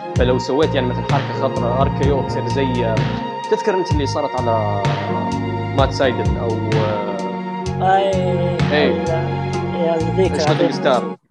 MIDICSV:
0, 0, Header, 1, 5, 480
1, 0, Start_track
1, 0, Key_signature, -5, "minor"
1, 0, Tempo, 937500
1, 80, Time_signature, 4, 2, 24, 8
1, 5717, End_track
2, 0, Start_track
2, 0, Title_t, "String section"
2, 0, Program_c, 0, 48
2, 0, Note_on_c, 0, 65, 85
2, 0, Note_on_c, 0, 72, 74
2, 0, Note_on_c, 0, 75, 75
2, 0, Note_on_c, 0, 80, 90
2, 61, Note_off_c, 0, 65, 0
2, 62, Note_off_c, 0, 75, 0
2, 62, Note_off_c, 0, 80, 0
2, 80, Note_on_c, 0, 68, 85
2, 80, Note_on_c, 0, 70, 77
2, 80, Note_on_c, 0, 82, 96
2, 1980, Note_off_c, 0, 72, 0
2, 1981, Note_off_c, 0, 68, 0
2, 1998, Note_on_c, 0, 54, 85
2, 1998, Note_on_c, 0, 77, 79
2, 3899, Note_off_c, 0, 70, 0
2, 3900, Note_off_c, 0, 77, 0
2, 3900, Note_off_c, 0, 82, 0
2, 3922, Note_on_c, 0, 77, 78
2, 3923, Note_on_c, 0, 70, 80
2, 3923, Note_on_c, 0, 80, 94
2, 5717, Note_off_c, 0, 54, 0
2, 5717, Note_off_c, 0, 70, 0
2, 5717, Note_off_c, 0, 77, 0
2, 5717, Note_off_c, 0, 80, 0
2, 5717, End_track
3, 0, Start_track
3, 0, Title_t, "Synth keys"
3, 0, Program_c, 1, 88
3, 0, Note_on_c, 1, 51, 79
3, 0, Note_on_c, 1, 53, 69
3, 0, Note_on_c, 1, 56, 71
3, 0, Note_on_c, 1, 60, 68
3, 0, Note_on_c, 1, 65, 87
3, 62, Note_off_c, 1, 51, 0
3, 64, Note_off_c, 1, 53, 0
3, 66, Note_off_c, 1, 56, 0
3, 68, Note_off_c, 1, 60, 0
3, 70, Note_off_c, 1, 65, 0
3, 683, Note_on_c, 1, 49, 86
3, 684, Note_on_c, 1, 56, 78
3, 686, Note_on_c, 1, 58, 81
3, 689, Note_on_c, 1, 60, 79
3, 690, Note_on_c, 1, 65, 89
3, 1011, Note_off_c, 1, 49, 0
3, 1012, Note_off_c, 1, 56, 0
3, 1013, Note_off_c, 1, 58, 0
3, 1014, Note_off_c, 1, 60, 0
3, 1015, Note_off_c, 1, 65, 0
3, 1037, Note_on_c, 1, 49, 101
3, 1040, Note_on_c, 1, 56, 92
3, 1042, Note_on_c, 1, 58, 90
3, 1043, Note_on_c, 1, 60, 91
3, 1045, Note_on_c, 1, 65, 107
3, 1185, Note_off_c, 1, 49, 0
3, 1186, Note_off_c, 1, 56, 0
3, 1187, Note_off_c, 1, 58, 0
3, 1188, Note_off_c, 1, 60, 0
3, 1189, Note_off_c, 1, 65, 0
3, 1518, Note_on_c, 1, 49, 80
3, 1520, Note_on_c, 1, 56, 77
3, 1522, Note_on_c, 1, 58, 78
3, 1523, Note_on_c, 1, 60, 77
3, 1526, Note_on_c, 1, 65, 94
3, 1665, Note_off_c, 1, 49, 0
3, 1667, Note_off_c, 1, 56, 0
3, 1668, Note_off_c, 1, 58, 0
3, 1668, Note_off_c, 1, 60, 0
3, 1670, Note_off_c, 1, 65, 0
3, 2602, Note_on_c, 1, 51, 95
3, 2604, Note_on_c, 1, 54, 93
3, 2606, Note_on_c, 1, 58, 90
3, 2608, Note_on_c, 1, 61, 91
3, 2610, Note_on_c, 1, 65, 111
3, 3054, Note_off_c, 1, 51, 0
3, 3055, Note_off_c, 1, 54, 0
3, 3056, Note_off_c, 1, 58, 0
3, 3057, Note_off_c, 1, 61, 0
3, 3058, Note_off_c, 1, 65, 0
3, 3078, Note_on_c, 1, 51, 80
3, 3082, Note_on_c, 1, 54, 77
3, 3086, Note_on_c, 1, 58, 76
3, 3090, Note_on_c, 1, 61, 76
3, 3094, Note_on_c, 1, 65, 84
3, 3903, Note_off_c, 1, 51, 0
3, 3905, Note_off_c, 1, 54, 0
3, 3907, Note_off_c, 1, 58, 0
3, 3909, Note_off_c, 1, 61, 0
3, 3911, Note_off_c, 1, 65, 0
3, 4523, Note_on_c, 1, 54, 85
3, 4525, Note_on_c, 1, 56, 78
3, 4526, Note_on_c, 1, 58, 78
3, 4528, Note_on_c, 1, 61, 81
3, 4530, Note_on_c, 1, 65, 97
3, 4851, Note_off_c, 1, 54, 0
3, 4852, Note_off_c, 1, 56, 0
3, 4853, Note_off_c, 1, 58, 0
3, 4854, Note_off_c, 1, 61, 0
3, 4855, Note_off_c, 1, 65, 0
3, 4876, Note_on_c, 1, 54, 102
3, 4878, Note_on_c, 1, 56, 89
3, 4881, Note_on_c, 1, 58, 90
3, 4882, Note_on_c, 1, 61, 91
3, 4884, Note_on_c, 1, 65, 116
3, 5025, Note_off_c, 1, 54, 0
3, 5026, Note_off_c, 1, 56, 0
3, 5027, Note_off_c, 1, 58, 0
3, 5028, Note_off_c, 1, 61, 0
3, 5029, Note_off_c, 1, 65, 0
3, 5483, Note_on_c, 1, 54, 92
3, 5485, Note_on_c, 1, 56, 85
3, 5487, Note_on_c, 1, 58, 83
3, 5489, Note_on_c, 1, 61, 83
3, 5490, Note_on_c, 1, 66, 99
3, 5572, Note_off_c, 1, 54, 0
3, 5573, Note_off_c, 1, 56, 0
3, 5574, Note_off_c, 1, 58, 0
3, 5574, Note_off_c, 1, 61, 0
3, 5575, Note_off_c, 1, 66, 0
3, 5597, Note_on_c, 1, 54, 78
3, 5599, Note_on_c, 1, 56, 73
3, 5600, Note_on_c, 1, 58, 73
3, 5602, Note_on_c, 1, 61, 75
3, 5605, Note_on_c, 1, 66, 86
3, 5717, Note_off_c, 1, 54, 0
3, 5717, Note_off_c, 1, 56, 0
3, 5717, Note_off_c, 1, 58, 0
3, 5717, Note_off_c, 1, 61, 0
3, 5717, Note_off_c, 1, 66, 0
3, 5717, End_track
4, 0, Start_track
4, 0, Title_t, "Fretless electric bass"
4, 0, Program_c, 2, 35
4, 81, Note_on_c, 2, 34, 96
4, 180, Note_off_c, 2, 34, 0
4, 319, Note_on_c, 2, 34, 106
4, 512, Note_off_c, 2, 34, 0
4, 560, Note_on_c, 2, 46, 109
4, 752, Note_off_c, 2, 46, 0
4, 801, Note_on_c, 2, 34, 90
4, 1124, Note_off_c, 2, 34, 0
4, 1167, Note_on_c, 2, 46, 96
4, 1281, Note_on_c, 2, 34, 89
4, 1289, Note_off_c, 2, 46, 0
4, 1604, Note_off_c, 2, 34, 0
4, 2003, Note_on_c, 2, 32, 101
4, 2101, Note_off_c, 2, 32, 0
4, 2242, Note_on_c, 2, 32, 100
4, 2434, Note_off_c, 2, 32, 0
4, 2482, Note_on_c, 2, 44, 107
4, 2673, Note_off_c, 2, 44, 0
4, 2721, Note_on_c, 2, 32, 91
4, 3044, Note_off_c, 2, 32, 0
4, 3087, Note_on_c, 2, 44, 94
4, 3201, Note_on_c, 2, 32, 88
4, 3209, Note_off_c, 2, 44, 0
4, 3524, Note_off_c, 2, 32, 0
4, 3922, Note_on_c, 2, 30, 92
4, 4021, Note_off_c, 2, 30, 0
4, 4161, Note_on_c, 2, 30, 105
4, 4353, Note_off_c, 2, 30, 0
4, 4401, Note_on_c, 2, 42, 109
4, 4593, Note_off_c, 2, 42, 0
4, 4641, Note_on_c, 2, 30, 89
4, 4964, Note_off_c, 2, 30, 0
4, 5121, Note_on_c, 2, 34, 95
4, 5246, Note_on_c, 2, 42, 103
4, 5253, Note_off_c, 2, 34, 0
4, 5337, Note_off_c, 2, 42, 0
4, 5717, End_track
5, 0, Start_track
5, 0, Title_t, "Drums"
5, 80, Note_on_c, 9, 42, 74
5, 81, Note_on_c, 9, 36, 115
5, 131, Note_off_c, 9, 42, 0
5, 132, Note_off_c, 9, 36, 0
5, 321, Note_on_c, 9, 42, 64
5, 372, Note_off_c, 9, 42, 0
5, 560, Note_on_c, 9, 38, 120
5, 560, Note_on_c, 9, 42, 80
5, 611, Note_off_c, 9, 38, 0
5, 611, Note_off_c, 9, 42, 0
5, 801, Note_on_c, 9, 42, 64
5, 852, Note_off_c, 9, 42, 0
5, 927, Note_on_c, 9, 36, 58
5, 978, Note_off_c, 9, 36, 0
5, 1041, Note_on_c, 9, 42, 71
5, 1042, Note_on_c, 9, 36, 118
5, 1092, Note_off_c, 9, 42, 0
5, 1093, Note_off_c, 9, 36, 0
5, 1281, Note_on_c, 9, 42, 67
5, 1332, Note_off_c, 9, 42, 0
5, 1407, Note_on_c, 9, 42, 38
5, 1458, Note_off_c, 9, 42, 0
5, 1521, Note_on_c, 9, 38, 120
5, 1521, Note_on_c, 9, 42, 78
5, 1572, Note_off_c, 9, 38, 0
5, 1572, Note_off_c, 9, 42, 0
5, 1761, Note_on_c, 9, 42, 63
5, 1812, Note_off_c, 9, 42, 0
5, 2002, Note_on_c, 9, 36, 113
5, 2002, Note_on_c, 9, 42, 77
5, 2053, Note_off_c, 9, 36, 0
5, 2053, Note_off_c, 9, 42, 0
5, 2241, Note_on_c, 9, 42, 65
5, 2292, Note_off_c, 9, 42, 0
5, 2482, Note_on_c, 9, 38, 119
5, 2482, Note_on_c, 9, 42, 84
5, 2533, Note_off_c, 9, 38, 0
5, 2533, Note_off_c, 9, 42, 0
5, 2722, Note_on_c, 9, 42, 65
5, 2773, Note_off_c, 9, 42, 0
5, 2962, Note_on_c, 9, 36, 114
5, 2962, Note_on_c, 9, 42, 76
5, 3013, Note_off_c, 9, 36, 0
5, 3013, Note_off_c, 9, 42, 0
5, 3202, Note_on_c, 9, 36, 102
5, 3202, Note_on_c, 9, 42, 64
5, 3253, Note_off_c, 9, 36, 0
5, 3253, Note_off_c, 9, 42, 0
5, 3327, Note_on_c, 9, 42, 37
5, 3378, Note_off_c, 9, 42, 0
5, 3440, Note_on_c, 9, 38, 118
5, 3440, Note_on_c, 9, 42, 76
5, 3491, Note_off_c, 9, 38, 0
5, 3491, Note_off_c, 9, 42, 0
5, 3681, Note_on_c, 9, 42, 64
5, 3732, Note_off_c, 9, 42, 0
5, 3922, Note_on_c, 9, 42, 78
5, 3973, Note_off_c, 9, 42, 0
5, 4161, Note_on_c, 9, 42, 72
5, 4212, Note_off_c, 9, 42, 0
5, 4401, Note_on_c, 9, 38, 123
5, 4401, Note_on_c, 9, 42, 84
5, 4452, Note_off_c, 9, 38, 0
5, 4452, Note_off_c, 9, 42, 0
5, 4642, Note_on_c, 9, 42, 67
5, 4693, Note_off_c, 9, 42, 0
5, 4881, Note_on_c, 9, 42, 78
5, 4933, Note_off_c, 9, 42, 0
5, 5121, Note_on_c, 9, 42, 70
5, 5173, Note_off_c, 9, 42, 0
5, 5247, Note_on_c, 9, 42, 41
5, 5299, Note_off_c, 9, 42, 0
5, 5362, Note_on_c, 9, 38, 114
5, 5362, Note_on_c, 9, 42, 86
5, 5413, Note_off_c, 9, 38, 0
5, 5413, Note_off_c, 9, 42, 0
5, 5601, Note_on_c, 9, 42, 69
5, 5652, Note_off_c, 9, 42, 0
5, 5717, End_track
0, 0, End_of_file